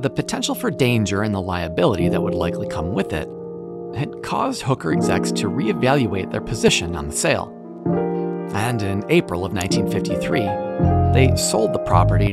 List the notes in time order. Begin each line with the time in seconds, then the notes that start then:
Already playing: F3 D#4 G4 G#4 D#5
0.58 D#5
2.00 F3 D#4
2.04 G4 C5
2.11 G#4
2.77 A#4
4.91 F3
4.95 A#3 D#4
5.03 G#4
7.86 F3 D4
7.93 G4 A#4
9.70 F3 G3 D4
9.76 A#4
10.10 C5 D5
10.32 F5
10.47 G#5
10.79 F3 D#4
10.83 F1 F5 G5
10.90 G#4
11.16 D5
11.21 D#5
11.58 D#5
11.93 G#1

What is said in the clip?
the potential for danger and the liability that would likely come with it had caused Hooker execs to reevaluate their position on the sale. And in April of 1953, they sold the property